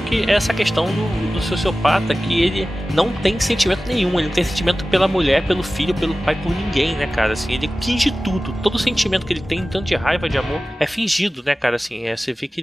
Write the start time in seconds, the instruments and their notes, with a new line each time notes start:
Already playing: overdriven electric guitar E3 A3
0.11 picked electric bass E2, overdriven electric guitar A2 E3 A3, kick, open hi-hat, tambourine
0.36 picked electric bass A1, overdriven electric guitar A2 E3 A3, kick, open hi-hat, tambourine
0.49 tambourine
0.61 picked electric bass A1, open hi-hat, tambourine
0.86 picked electric bass A1, overdriven electric guitar A2 E3 A3, snare, open hi-hat, tambourine
1.00 tambourine
1.12 picked electric bass A1, overdriven electric guitar A2 E3 A3, kick, open hi-hat, tambourine
1.36 picked electric bass A1, overdriven electric guitar A2 E3 A3, kick, open hi-hat, tambourine
1.52 tambourine
1.63 picked electric bass A1, kick, open hi-hat, tambourine
1.76 snare
1.87 picked electric bass A1, overdriven electric guitar A2 E3 A3, snare, tambourine
2.01 tambourine
2.12 overdriven electric guitar A2 E3 A3, snare, tambourine
2.26 snare
2.37 picked electric bass G1, overdriven electric guitar G2 D3 G3, kick, open hi-hat
2.64 picked electric bass G1
2.89 picked electric bass G1, overdriven electric guitar G2 D3 G3, snare, open hi-hat, tambourine
3.14 picked electric bass G1, overdriven electric guitar G2 D3 G3, kick
3.28 kick, snare
3.39 overdriven electric guitar G2 D3 G3, picked electric bass G2, kick, open hi-hat
3.67 picked electric bass G1, kick
3.91 picked electric bass G1, overdriven electric guitar G2 D3 G3, snare, open hi-hat, tambourine
4.16 picked electric bass G1, overdriven electric guitar G2 D3 G3
4.41 picked electric bass G1, overdriven electric guitar G2 D3 G3, kick, open hi-hat
4.69 picked electric bass G1
4.93 picked electric bass G1, overdriven electric guitar G2 D3 G3, snare, open hi-hat, tambourine
5.19 picked electric bass G1, overdriven electric guitar G2 D3 G3, kick
5.33 kick, snare
5.45 overdriven electric guitar G2 D3 G3, picked electric bass G2, kick, open hi-hat
5.72 picked electric bass G1, kick
5.96 picked electric bass G1, overdriven electric guitar G2 D3 G3, snare, open hi-hat, tambourine
6.22 picked electric bass G1, overdriven electric guitar G2 D3 G3
6.48 picked electric bass D1, overdriven electric guitar D2 A2 D3 A3 F#4, kick, crash, tambourine
6.75 kick, crash
6.89 crash
7.01 kick, crash
7.14 crash
7.27 kick, crash
7.40 crash
7.53 kick, crash
7.66 crash
7.78 kick, crash
7.91 crash
8.04 kick, crash
8.16 crash
8.29 kick, crash
8.42 crash
8.55 kick, crash
8.67 crash
8.80 snare
8.92 snare
9.06 high tom
9.19 high tom
9.32 high tom
9.44 mid tom
9.58 mid tom
9.71 mid tom
9.84 mid tom
9.96 mid tom
10.10 floor tom
10.22 floor tom
10.29 picked electric bass D1, overdriven electric guitar D2 A2 D3 A3, kick, snare, crash
10.33 overdriven electric guitar F#4